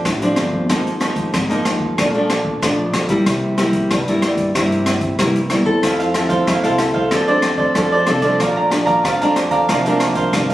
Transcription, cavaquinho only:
5.83 5.98 E4 soft
5.83 5.98 A4 medium
5.83 5.99 C5 soft
5.83 5.98 F5 medium
5.99 6.13 A4 medium
5.99 6.14 C5 medium
5.99 6.14 F5 medium
6.14 muted cavaquinho stroke soft
6.29 6.46 A4 medium
6.29 6.46 C5 medium
6.29 6.45 F5 medium
6.47 6.62 E4 soft
6.47 6.63 A4 soft
6.47 6.63 C5 medium
6.47 6.62 F5 medium
6.63 6.78 A4 medium
6.63 6.78 C5 medium
6.63 6.78 F5 medium
6.79 muted cavaquinho stroke soft
6.94 7.11 A4 medium
6.94 7.10 C5 medium
6.94 7.10 F5 medium
7.12 7.27 F4 soft
7.12 7.27 A4 soft
7.12 7.28 C5 soft
7.12 7.27 D5 medium
7.28 7.59 A4 medium
7.28 7.58 C5 medium
7.28 7.57 D5 medium
7.58 7.91 A4 medium
7.58 7.91 C5 medium
7.58 7.90 D5 medium
7.92 8.07 A4 medium
7.92 8.08 C5 medium
7.92 8.07 D5 medium
8.07 8.23 F4 soft
8.07 8.23 A4 medium
8.07 8.22 C5 medium
8.07 8.21 D5 medium
8.22 8.39 A4 medium
8.22 8.39 C5 medium
8.22 8.38 D5 medium
8.40 8.55 A4 medium
8.40 8.56 D5 medium
8.40 8.56 F5 medium
8.40 8.55 A#5 medium
8.56 8.69 D5 medium
8.56 8.70 F5 medium
8.56 8.70 A#5 medium
8.70 muted cavaquinho stroke soft
8.86 9.03 D5 medium
8.86 9.03 F5 medium
8.86 9.02 A#5 medium
9.04 9.19 A4 medium
9.04 9.20 D5 medium
9.04 9.20 F5 medium
9.04 9.20 A#5 medium
9.21 9.35 D5 medium
9.21 9.35 F5 medium
9.21 9.36 A#5 medium
9.36 muted cavaquinho stroke soft
9.51 9.68 D5 medium
9.51 9.67 F5 medium
9.51 9.67 A#5 medium
9.69 9.84 F4 soft
9.69 9.84 A#4 soft
9.69 9.84 C5 soft
9.69 9.84 F5 medium
9.85 10.16 A#4 medium
9.85 10.15 C5 medium
9.85 10.14 F5 medium
10.15 10.48 A#4 medium
10.15 10.48 C5 medium
10.15 10.47 F5 medium
10.50 10.53 F5 medium

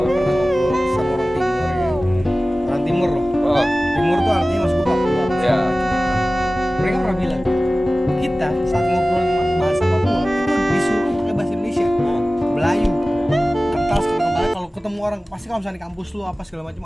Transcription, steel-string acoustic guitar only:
0.00 0.23 D2 medium
0.00 2.23 F#3 medium
0.00 0.25 F#4 medium
0.05 0.69 C4 medium
0.26 0.87 D3 medium
0.26 1.35 F#4 medium
0.70 2.20 C4 medium
0.93 1.53 A2 medium
1.36 2.21 F#4 medium
1.59 2.01 E2 medium
2.01 2.23 F#2 medium
2.25 2.84 G2 medium
2.25 4.81 B3 medium
2.25 2.68 D4 medium
2.25 2.89 F4 medium
2.68 3.33 D4 medium
2.90 3.50 D3 medium
2.90 3.96 F4 medium
3.34 4.86 D4 medium
3.55 4.14 D3 medium
3.98 4.81 F4 medium
4.18 4.60 F2 medium
4.62 4.83 E2 medium
4.85 5.44 D2 medium
4.85 6.78 F#3 medium
4.85 5.28 C4 medium
4.85 7.42 F#4 medium
5.28 5.49 C4 medium
5.48 6.08 D3 medium
5.48 5.91 C4 medium
5.91 6.55 C4 medium
6.14 6.74 A2 medium
6.56 7.21 C4 medium
6.78 7.39 D3 medium
6.78 7.43 F#3 medium
7.23 7.41 C4 medium
7.45 8.05 D2 medium
7.45 10.03 F#3 medium
7.45 7.85 C4 medium
7.45 8.07 F#4 medium
7.86 8.49 C4 medium
8.07 8.68 D3 medium
8.07 9.15 F#4 medium
8.50 10.00 C4 medium
8.74 9.34 A2 medium
9.17 10.01 F#4 medium
9.40 9.80 E2 medium
9.81 10.02 F#2 medium
10.03 10.64 G2 medium
10.03 11.98 B3 medium
10.03 10.46 D4 medium
10.47 11.13 D4 medium
10.70 11.30 D3 medium
10.70 11.75 F4 medium
11.14 12.41 D4 medium
11.36 11.95 D3 medium
11.76 12.61 F4 medium
11.98 12.59 D3 medium
11.98 12.61 B3 medium
12.41 12.63 D4 medium
12.62 13.24 G2 medium
12.62 14.54 B3 medium
12.62 13.06 D4 medium
12.62 13.28 F4 medium
13.06 13.73 D4 medium
13.29 13.90 D3 medium
13.29 14.37 F4 medium
13.73 14.54 D4 medium
13.92 14.54 D3 medium
14.38 14.54 F4 medium

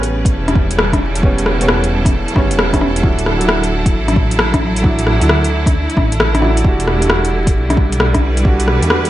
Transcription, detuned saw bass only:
0.00 0.35 A1 loud
0.33 1.59 E1 medium
1.60 2.26 E1 medium
2.36 2.52 G1 medium
2.51 3.03 E1 medium
3.03 3.95 D1 loud
3.94 5.19 A1 medium
5.21 5.87 D2 medium
5.97 6.10 A1 medium
6.11 6.63 A1 medium
6.64 7.56 E1 loud
7.55 8.80 B1 medium
8.82 9.09 E2 medium

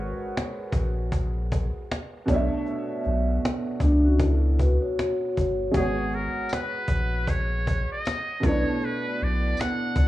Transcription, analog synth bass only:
0.00 0.13 G#1 loud
0.73 1.70 A#1 loud
2.28 2.49 B1 loud
3.06 3.39 B1 medium
3.81 4.78 C#2 medium
5.38 5.70 G1 medium
5.75 6.28 G#1 loud
6.89 7.85 A#1 loud
8.44 8.64 B1 medium
9.22 9.54 B1 medium
9.97 10.08 C#2 loud

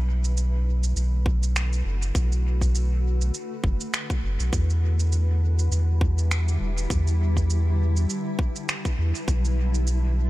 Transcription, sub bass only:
0.00 0.94 B1 medium
0.96 1.83 B1 medium
1.85 2.12 F#1 medium
2.15 3.31 B1 medium
3.64 3.78 F#1 medium
4.23 4.38 F#1 medium
4.40 4.51 B1 medium
4.53 5.69 E2 medium
5.71 6.58 E2 medium
6.60 6.87 E1 medium
6.90 8.07 E2 medium
8.98 9.13 E2 medium
9.28 10.30 B1 loud

